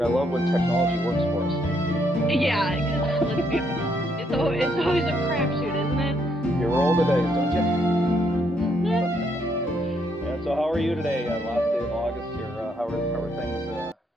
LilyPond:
<<
  \new Staff \with { instrumentName = "Violin section" } { \time 2/4 \key f \major \tempo 4 = 112 r8 g''8 f''8 e''8 | d''8 a'8 e''8 d''8 | d''8 e''8 e''8 d''8 | e''8 g''8 e''8. r16 |
r8 g''8 f''8 e''8 | d''8 a'4 r8 | r8 a''8 g''8 f''8~ | f''4. r8 |
r8 f''8 e''8 d''8 | c''8 g'4 r8 | r8 g''8 e''8 d''8 | c''8 g'4 r8 |
d''8. g''8. a''8 | }
  \new Staff \with { instrumentName = "Trumpet" } { \time 2/4 \key f \major r2 | r2 | r2 | g'8 bes'8 g'8. r16 |
r8 bes'8 bes'8 g'8 | g'8 d'4 r8 | r8 c''8 c''8 a'8~ | a'4. r8 |
r2 | r2 | r2 | r2 |
r2 | }
  \new Staff \with { instrumentName = "Nylon-string guitar" } { \time 2/4 \key f \major <f c' g' a'>4 <f c' g' a'>4 | <f d' e' a'>4 <f d' e' a'>8 <d' e' a'>8 | <g, d g bes d' a'>4 <g bes d' a'>8 <g bes d' a'>8 | <c g c' e' g'>4 <g c' e' g'>8 <c' e' g'>8 |
<bes, d f c' d' bes'>4 <f c' d' bes'>8 <f c' d' bes'>8 | <g, d g b d' g'>4 <g b d' g'>8 <g b d' g'>8 | <c f c' f' g'>4 <g c' d' g'>8 <g c' d' g'>8 | <f a c' f' g'>4 <a c' f' g'>8 <c' f' g'>8 |
<f a c' f' g'>4 <a c' f' g'>8 <c' f' g'>8 | <f d' e' a'>4 <f d' e' a'>8 <d' e' a'>8 | <g, d g bes d' a'>4 <g bes d' a'>8 <g bes d' a'>8 | <c g c' e' g'>4 <g c' e' g'>8 <c' e' g'>8 |
<bes, d f c' d' bes'>4 <f c' d' bes'>4 | }
  \new Staff \with { instrumentName = "Harp" } { \time 2/4 \key f \major f8 a8 c'8 g'8 | d8 f8 a8 e'8 | d8 a8 bes8 g'8 | e8 g8 c'8 g'8 |
d8 bes8 c'8 f'8 | d8 g8 b8 g'8 | f8 g8 d'8 g'8 | f8 a8 c'8 g'8 |
r2 | r2 | r2 | r2 |
r2 | }
  \new Staff \with { instrumentName = "Upright bass" } { \clef bass \time 2/4 \key f \major f,4 c,4 | f,4 ges,4 | g,4 des,4 | c,4 a,,4 |
bes,,4 f,4 | g,,4 d,4 | c,4 c,4 | f,4 d,8 e,8 |
f,4 c,4 | f,4 d,4 | g,4 d,4 | c,4 g,4 |
bes,,4 d,4 | }
>>